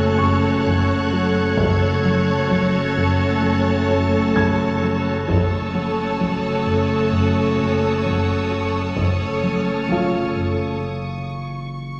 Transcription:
0.00 1.54 F#1 medium
0.00 1.54 F#2 medium
0.00 1.54 A3 medium
0.00 1.54 C#4 medium
0.00 1.55 F#4 medium
0.00 1.54 A4 medium
0.00 0.15 B4 soft
0.00 1.54 C#5 medium
0.00 1.55 F#5 medium
0.00 1.54 A5 medium
0.00 1.55 A5 medium
0.00 0.15 B5 medium
0.00 4.78 C#6 soft
0.00 3.85 F#6 medium
0.00 3.52 G#6 medium
0.19 0.48 F#2 medium
0.19 2.92 C#6 soft
0.66 0.94 F#2 medium
0.66 taiko medium
1.13 1.40 F#3 medium
1.57 5.23 F#1 medium
1.57 5.24 F#1 medium
1.57 5.23 F#2 medium
1.57 1.87 F#2 medium
1.57 5.13 A3 medium
1.57 5.13 C#4 medium
1.57 5.24 F#4 medium
1.57 5.23 A4 medium
1.57 5.23 C#5 medium
1.57 5.24 F#5 medium
1.57 5.24 A5 medium
1.57 taiko medium
2.05 2.33 F#3 medium
2.50 2.79 F#3 medium
2.50 taiko medium
2.98 3.25 F#2 medium
3.43 3.70 F#2 medium
3.52 4.77 A6 medium
3.90 4.17 F#2 medium
4.35 4.63 F#2 medium
4.35 7.08 G#6 medium
4.35 taiko medium
4.83 5.10 F#3 medium
5.27 8.93 F#1 medium
5.27 5.55 F#2 medium
5.27 8.93 F#2 medium
5.27 8.94 A3 medium
5.27 8.94 C#4 medium
5.27 8.94 F#4 medium
5.27 8.92 A4 medium
5.27 8.92 C#5 medium
5.27 8.93 F#5 medium
5.27 8.93 A5 medium
5.27 8.94 A5 medium
5.27 11.99 C#6 soft
5.27 11.24 D#6 soft
5.27 9.06 E6 soft
5.27 taiko medium
5.75 6.02 F#3 medium
6.20 6.48 F#3 medium
6.20 taiko medium
6.66 6.94 F#2 medium
7.12 7.40 F#2 medium
7.59 7.87 F#2 soft
8.05 8.33 F#2 soft
8.05 taiko medium
8.51 8.79 F#3 medium
8.96 10.78 F#1 medium
8.96 11.99 F#1 medium
8.96 10.78 F#2 soft
8.96 9.25 F#2 medium
8.96 10.78 A3 soft
8.96 10.78 C#4 soft
8.96 10.77 A4 soft
8.96 10.78 C#5 soft
8.96 10.77 A5 medium
8.96 10.79 A5 soft
8.96 taiko medium
9.06 10.31 F6 soft
9.43 9.71 F#3 soft
9.89 10.17 F#3 soft
9.89 10.79 F4 soft
9.89 10.79 F5 soft
9.89 taiko medium
10.36 10.64 F#2 soft

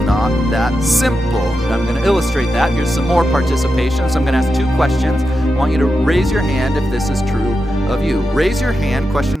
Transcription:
0.00 0.11 G1 medium
0.00 3.11 C4 medium
0.09 3.14 A#1 medium
0.09 0.76 A#2 medium
0.09 3.13 F3 medium
0.09 0.46 D4 medium
0.09 3.13 F4 medium
0.09 3.09 A#4 medium
0.09 0.46 C5 medium
0.09 0.84 C6 medium
0.09 taiko soft
0.47 0.84 D4 soft
0.47 0.84 C5 soft
0.85 1.52 A#2 medium
0.85 1.22 D4 soft
0.85 1.22 C5 soft
0.85 1.11 D6 medium
1.11 1.36 A#5 medium
1.23 1.60 D4 soft
1.23 1.60 C5 soft
1.36 1.61 C6 medium
1.61 2.28 A#2 medium
1.61 1.98 D4 soft
1.61 1.98 C5 medium
1.61 3.13 D6 medium
1.99 2.36 D4 soft
1.99 2.36 C5 soft
2.37 3.04 A#2 medium
2.37 2.74 D4 medium
2.37 2.74 C5 soft
2.75 3.12 D4 soft
2.75 3.12 C5 soft
3.12 6.18 C2 medium
3.12 3.80 C3 medium
3.12 9.19 G3 medium
3.12 6.13 C4 medium
3.12 6.17 D#4 medium
3.12 3.50 D#4 soft
3.12 9.19 G4 medium
3.12 3.50 C5 medium
3.12 3.89 C6 medium
3.51 3.88 D#4 soft
3.51 3.88 C5 soft
3.89 4.56 C3 medium
3.89 4.26 D#4 soft
3.89 4.25 C5 soft
3.89 5.79 G5 medium
4.27 4.64 D#4 soft
4.27 4.64 C5 soft
4.64 5.32 C3 medium
4.64 5.02 D#4 medium
4.64 5.01 C5 medium
5.03 5.39 D#4 soft
5.03 5.40 C5 soft
5.41 6.08 C3 medium
5.41 5.78 D#4 soft
5.41 5.78 C5 soft
5.79 6.16 D#4 soft
5.79 6.16 C5 medium
6.16 9.36 G1 medium
6.16 6.84 G2 medium
6.16 9.36 A#3 medium
6.16 9.20 D4 medium
6.16 6.53 D4 medium
6.16 6.53 A#4 soft
6.16 6.89 A#5 medium
6.16 taiko medium
6.54 6.91 D4 soft
6.54 6.91 A#4 soft
6.92 7.60 G2 medium
6.92 7.30 D4 soft
6.92 7.30 A#4 soft
6.92 7.69 G5 medium
7.31 7.67 D4 soft
7.31 7.67 A#4 soft
7.68 8.36 G2 medium
7.68 8.05 D4 soft
7.68 8.05 A#4 soft
7.68 9.20 D5 medium
8.06 8.43 D4 soft
8.06 8.43 A#4 soft
8.44 9.11 G2 medium
8.44 8.81 D4 soft
8.44 8.81 A#4 soft
8.82 9.20 D4 soft
8.82 9.19 A#4 soft
9.20 9.36 G2 medium
9.20 9.36 G3 medium
9.20 9.36 C4 medium
9.20 9.36 C4 soft
9.20 9.36 G4 medium
9.20 9.36 A#4 soft
9.20 9.36 D#5 medium

